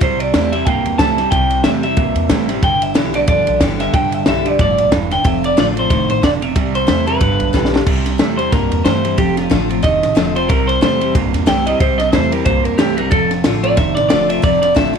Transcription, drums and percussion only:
0.01 kick, ride
0.20 ride
0.34 snare, ride
0.53 ride
0.66 kick, ride
0.85 ride
0.99 kick, snare, ride
1.18 snare, ride
1.32 kick, ride
1.50 ride
1.64 snare, ride
1.83 ride
1.97 kick, ride
2.16 ride
2.29 kick, snare, ride
2.49 snare, ride
2.63 kick, ride
2.82 ride
2.95 snare, ride
3.14 ride
3.28 kick, ride
3.47 ride
3.61 kick, snare, ride
3.80 snare, ride
3.94 kick, ride
4.12 ride
4.26 snare, ride
4.46 ride
4.59 kick, ride
4.78 ride
4.92 kick, snare, ride
5.11 snare, ride
5.25 kick, ride
5.44 ride
5.58 snare, ride
5.77 ride
5.90 kick, ride
6.10 ride
6.23 kick, snare, ride
6.42 ride
6.56 kick, ride
6.75 ride
6.88 snare, ride
7.07 ride
7.21 kick, ride
7.40 ride
7.54 kick, snare
7.65 snare
7.76 snare
7.87 kick, crash
8.06 snare, ride
8.19 snare, ride
8.39 ride
8.52 kick, snare, ride
8.72 ride
8.86 snare, ride
9.05 ride
9.18 kick, ride
9.37 snare, ride
9.51 kick, snare, ride
9.70 ride
9.84 kick, snare, ride
10.03 snare, ride
10.17 snare, ride
10.36 ride
10.50 kick, ride
10.69 ride
10.82 snare, ride
11.01 ride
11.15 kick, ride
11.34 snare, ride
11.47 snare, ride
11.67 ride
11.80 kick, ride
12.00 snare, ride
12.13 kick, snare, ride
12.32 ride
12.45 kick, ride
12.65 ride
12.79 snare, ride
12.98 ride
13.12 kick, ride
13.31 snare, ride
13.44 snare, ride
13.64 ride
13.77 kick, snare, ride
13.97 snare, ride
14.10 snare, ride
14.30 ride
14.43 kick, ride
14.63 snare, ride
14.76 kick, snare, ride
14.95 ride

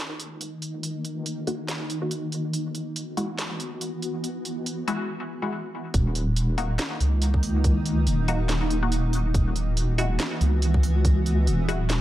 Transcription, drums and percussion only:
0.20 closed hi-hat
0.41 closed hi-hat
0.62 closed hi-hat
0.83 closed hi-hat
1.05 closed hi-hat
1.26 closed hi-hat
1.47 closed hi-hat
1.68 snare, closed hi-hat
1.90 closed hi-hat
2.11 closed hi-hat
2.32 closed hi-hat
2.53 closed hi-hat
2.75 closed hi-hat
2.96 closed hi-hat
3.17 closed hi-hat
3.38 snare, closed hi-hat
3.60 closed hi-hat
3.81 closed hi-hat
4.02 closed hi-hat
4.24 closed hi-hat
4.45 closed hi-hat
4.66 closed hi-hat
4.88 closed hi-hat
5.94 kick, closed hi-hat
6.15 closed hi-hat
6.36 closed hi-hat
6.58 closed hi-hat
6.79 snare, clap, closed hi-hat
7.00 closed hi-hat
7.22 closed hi-hat
7.34 kick
7.43 open hi-hat
7.64 kick, closed hi-hat
7.86 closed hi-hat
8.07 closed hi-hat
8.28 closed hi-hat
8.49 snare, clap, closed hi-hat
8.71 closed hi-hat
8.92 closed hi-hat
9.13 open hi-hat
9.34 kick, closed hi-hat
9.56 closed hi-hat
9.77 closed hi-hat
9.98 closed hi-hat
10.20 snare, clap, closed hi-hat
10.41 closed hi-hat
10.62 closed hi-hat
10.74 kick
10.83 open hi-hat
11.05 kick, closed hi-hat
11.26 closed hi-hat
11.47 closed hi-hat
11.69 closed hi-hat
11.90 snare, clap, closed hi-hat

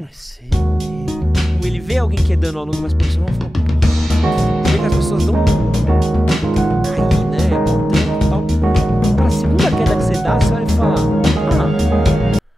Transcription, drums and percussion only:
0.52 kick, closed hi-hat
0.80 closed hi-hat
1.08 closed hi-hat
1.35 kick, snare, closed hi-hat
1.62 closed hi-hat
1.90 closed hi-hat
2.17 kick, closed hi-hat
2.45 closed hi-hat
2.73 closed hi-hat
3.00 kick, snare
3.28 high tom
3.41 mid tom
3.55 mid tom
3.69 floor tom
3.82 kick, crash, muted conga, low conga
3.97 low conga
4.10 closed hi-hat, high conga
4.25 low conga
4.38 closed hi-hat
4.65 snare, closed hi-hat, muted conga, low conga
4.92 kick, closed hi-hat, high conga, low conga
5.06 low conga
5.20 closed hi-hat
5.33 high conga
5.47 kick, closed hi-hat, muted conga, low conga
5.61 low conga
5.74 closed hi-hat, high conga
5.87 low conga
6.02 closed hi-hat
6.15 high conga
6.28 snare, closed hi-hat, muted conga, low conga
6.56 kick, closed hi-hat, high conga, low conga
6.71 low conga
6.84 closed hi-hat
6.98 high conga
7.11 kick, closed hi-hat, muted conga, low conga
7.24 low conga
7.38 closed hi-hat, high conga
7.67 closed hi-hat
7.79 high conga
7.93 snare, closed hi-hat, muted conga, low conga
8.21 kick, closed hi-hat, high conga, low conga
8.35 low conga
8.49 closed hi-hat
8.62 high conga
8.75 kick, closed hi-hat, muted conga, low conga
9.02 closed hi-hat, high conga, low conga
9.18 low conga
9.31 closed hi-hat, low conga
9.46 high conga
9.59 snare, closed hi-hat, muted conga, low conga
9.86 kick, closed hi-hat, high conga
10.01 low conga
10.14 closed hi-hat
10.28 high conga, low conga
10.41 kick, closed hi-hat, muted conga, low conga
10.56 low conga
10.69 closed hi-hat, high conga
10.83 low conga
10.97 closed hi-hat
11.11 high conga
11.24 snare, closed hi-hat, muted conga, low conga
11.51 kick, closed hi-hat, high conga, low conga
11.65 low conga
11.79 closed hi-hat
11.93 high conga
12.06 kick, closed hi-hat, muted conga, low conga
12.20 low conga
12.33 closed hi-hat, high conga

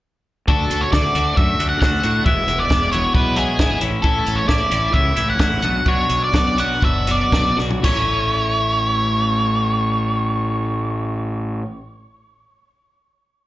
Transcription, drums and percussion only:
0.48 kick
0.71 closed hi-hat
0.93 kick, snare
1.15 closed hi-hat
1.37 kick
1.60 closed hi-hat
1.82 kick, snare
2.03 closed hi-hat
2.26 kick
2.48 closed hi-hat
2.70 kick, snare
2.93 closed hi-hat
3.15 kick
3.36 closed hi-hat
3.59 kick, snare
3.81 closed hi-hat
4.04 kick
4.27 closed hi-hat
4.49 kick, snare
4.72 closed hi-hat
4.94 kick
5.17 closed hi-hat
5.39 kick, snare
5.62 closed hi-hat
5.86 kick
6.10 closed hi-hat
6.34 kick, snare
6.58 closed hi-hat
6.82 kick
7.07 closed hi-hat
7.32 kick, snare
7.58 snare
7.71 floor tom
7.84 kick, crash

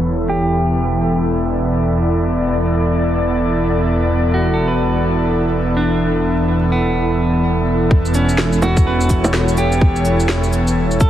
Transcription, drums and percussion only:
7.91 kick
8.05 shaker
8.14 cabasa
8.29 shaker
8.38 snare
8.53 shaker
8.62 low bongo, cabasa
8.77 kick, shaker
9.01 shaker
9.09 kick, cabasa
9.24 low bongo, shaker
9.33 snare
9.48 shaker
9.57 cabasa
9.72 shaker
9.81 kick
9.96 shaker
10.05 cabasa
10.20 shaker
10.29 snare
10.44 shaker
10.53 cabasa
10.68 shaker
10.91 shaker
11.00 kick, cabasa

